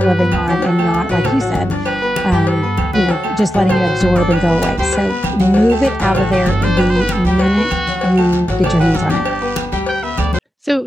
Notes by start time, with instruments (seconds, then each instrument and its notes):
Already playing: upright bass G2, grand piano G3 G4 G5
0.01 trumpet B4, cowbell, high conga
0.17 grand piano B3 B4 B5, high conga
0.32 upright bass D2, cowbell, high conga, low timbale, low agogo, claves
0.48 grand piano F#3 F#4 F#5, trumpet G4, high conga
0.62 grand piano F#3 F#4 F#5, trumpet A4, cowbell, high conga, low agogo
0.79 grand piano A3 A4 A5, high conga, low agogo, claves
0.94 cowbell, high conga
1.09 upright bass A1, grand piano F#3 F#4 F#5, trumpet B4, cowbell
1.24 grand piano A3 A4 A5, trumpet A4, cowbell, high conga, low conga, low agogo, claves
1.40 grand piano F#3 F#4 F#5, high conga, low agogo
1.55 upright bass G1, cowbell, high conga
1.70 grand piano D4 D5 D6, cowbell, high conga
1.85 trumpet B4, cowbell, high conga, low agogo, claves
2.02 grand piano B3 B4 B5, high conga
2.16 cowbell, high conga, low agogo, claves
2.32 upright bass G2, grand piano G3 G4 G5, trumpet G4, high conga, low agogo
2.47 trumpet A4, cowbell, high conga
2.62 grand piano B3 B4 B5, high conga
2.77 upright bass D2, cowbell, high conga, low agogo, claves
2.93 grand piano F#3 F#4 F#5, trumpet B4, high conga
3.09 grand piano F#3 F#4 F#5, trumpet A4, cowbell, high conga, low agogo
3.24 grand piano A3 A4 A5, high conga, low agogo, claves
3.38 cowbell, high conga
3.54 upright bass A1, grand piano F#3 F#4 F#5, cowbell
3.69 grand piano A3 A4 A5, trumpet C5, cowbell, high conga, low conga, low agogo, claves
3.85 grand piano F#3 F#4 F#5, high conga, low agogo
4.00 upright bass G1, cowbell, high conga
4.16 grand piano D4 D5 D6, trumpet A4, cowbell, high conga
4.31 trumpet B4, cowbell, high conga, low agogo, long guiro, claves
4.48 grand piano B3 B4 B5, high conga
4.62 cowbell, high conga, low agogo, short guiro, claves
4.78 upright bass D2, grand piano G3 G4 G5, trumpet C5, high conga, low agogo, short guiro
4.93 trumpet B4, cowbell, high conga, long guiro
5.09 grand piano B3 B4 B5, high conga
5.23 upright bass D2, cowbell, high conga, low agogo, short guiro, claves
5.40 grand piano F#3 F#4 F#5, high conga, short guiro
5.54 grand piano F#3 F#4 F#5, cowbell, high conga, low agogo, long guiro
5.70 grand piano A3 A4 A5, high conga, low agogo, claves
5.85 trumpet G4, cowbell, high conga, short guiro
6.00 upright bass A1, grand piano F#3 F#4 F#5, trumpet F4, cowbell, short guiro
6.15 grand piano A3 A4 A5, trumpet F#4, cowbell, high conga, low conga, low agogo, long guiro, claves
6.32 grand piano F#3 F#4 F#5, trumpet G4, high conga, low conga, low agogo
6.46 upright bass G1, trumpet A4, cowbell, high conga, short guiro
6.62 grand piano D4 D5 D6, trumpet C5, cowbell, high conga, short guiro
6.77 trumpet B4, cowbell, high conga, low agogo, long guiro, claves
6.90 trumpet C5, high conga
6.95 grand piano B3 B4 B5
7.00 trumpet B4
7.08 trumpet A4, cowbell, high conga, low agogo, short guiro, claves
7.25 upright bass D2, grand piano G3 G4 G5, trumpet G4, high conga, low agogo, short guiro
7.39 trumpet F#4, cowbell, high conga, long guiro
7.56 grand piano B3 B4 B5, high conga
7.71 upright bass D2, cowbell, high conga, low agogo, short guiro, claves
7.87 grand piano F#3 F#4 F#5, high conga, short guiro
8.01 grand piano F#3 F#4 F#5, cowbell, high conga, low agogo, long guiro
8.17 grand piano A3 A4 A5, high conga, low agogo, claves
8.33 cowbell, high conga, short guiro
8.48 upright bass A1, grand piano F#3 F#4 F#5, cowbell, short guiro
8.64 grand piano A3 A4 A5, trumpet D5, cowbell, high conga, low conga, low agogo, long guiro, claves
8.79 grand piano F#3 F#4 F#5, trumpet B4, high conga, low agogo
8.94 upright bass G1, trumpet A4, cowbell, high conga, short guiro
9.10 grand piano D4 D5 D6, trumpet G4, cowbell, high conga, short guiro
9.25 cowbell, high conga, low agogo, long guiro, claves
9.40 grand piano B3 B4 B5, high conga
9.56 cowbell, high conga, low agogo, short guiro, claves
9.72 upright bass D2, grand piano G3 G4 G5, high conga, low agogo, short guiro
9.86 trumpet G5, cowbell, high conga, long guiro
10.03 grand piano B3 B4 B5, trumpet E5, high conga
10.17 upright bass D2, trumpet D5, cowbell, high conga, low timbale, low agogo, short guiro, claves
10.33 grand piano F#3 F#4 F#5, trumpet C5, high conga, short guiro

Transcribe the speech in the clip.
living on and not, like you said, um, you know, just letting it absorb and go away. So move it out of there the minute you get your hands on it. So,